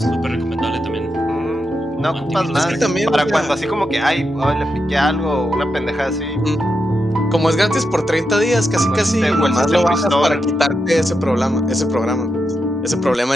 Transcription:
\new Staff \with { instrumentName = "Felt piano" } { \time 4/4 \key d \major \tempo 4 = 55 << { g''8 a''8 g''2. | a''4 b''4 a''8 b''8 cis'''4 | d'''8 e'''8 d'''2. | } \\ { e,16 e16 cis'16 a'16 e'16 a'16 cis'16 cis16 e16 cis16 cis'16 a'16 e'16 a'16 cis'16 cis16 | d,16 fis16 d'16 a'16 fis'16 a'16 d'16 a,16 fis16 a,16 d'16 a'16 fis'16 a'16 d'16 a,16 | fis,16 a16 d'16 a'16 d'16 a'16 d'16 fis16 fis,16 a16 d'16 a'16 d'16 a'16 d'16 fis16 | } >> }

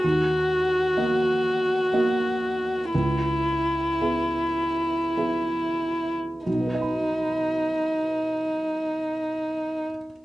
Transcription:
<<
  \new Staff \with { instrumentName = "Felt piano" } { \time 3/4 \key b \major \tempo 4 = 52 dis,4 <ais fis' dis''>4 <ais fis' dis''>4 | cis,4 <b gis' e''>4 <b gis' e''>4 | <b,, b, b b' dis'' b''>2. | }
  \new Staff \with { instrumentName = "Violin" } { \time 3/4 \key b \major fis'2. | e'2. | dis'2. | }
>>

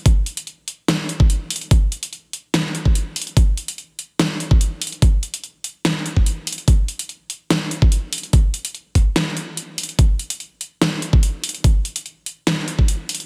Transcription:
\new DrumStaff \with { instrumentName = "Drums" } \drummode { \time 4/4 \tempo 4 = 145 <hh bd>8 hh16 hh16 hh8 hh8 <hh sn>8 hh16 bd16 hh8 hho32 hh32 hh16 | <hh bd>8 hh16 hh16 hh8 hh8 <hh sn>8 hh16 bd16 hh8 hho32 hh32 hh16 | <hh bd>8 hh16 hh16 hh8 hh8 <hh sn>8 hh16 bd16 hh8 hho32 hh32 hh16 | <hh bd>8 hh16 hh16 hh8 hh8 <hh sn>8 hh16 bd16 hh8 hho32 hh32 hh16 |
<hh bd>8 hh16 hh16 hh8 hh8 <hh sn>8 hh16 bd16 hh8 hho32 hh32 hh16 | <hh bd>8 hh16 hh16 hh8 <hh bd>8 <hh sn>8 hh8 hh8 hho32 hh32 hh16 | <hh bd>8 hh16 hh16 hh8 hh8 <hh sn>8 hh16 bd16 hh8 hho32 hh32 hh16 | <hh bd>8 hh16 hh16 hh8 hh8 <hh sn>8 hh16 bd16 hh8 hho32 hh32 hh16 | }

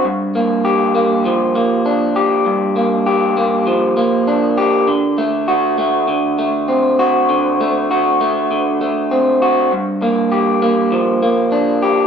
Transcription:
\new Staff \with { instrumentName = "Clean electric guitar" } { \time 4/4 \key g \minor \tempo 4 = 99 g,8 bes8 g'8 bes8 f8 bes8 d'8 g'8 | g,8 bes8 g'8 bes8 f8 bes8 d'8 g'8 | d8 a8 fis'8 a8 d8 a8 c'8 fis'8 | d8 a8 fis'8 a8 d8 a8 c'8 fis'8 |
g,8 bes8 g'8 bes8 f8 bes8 d'8 g'8 | }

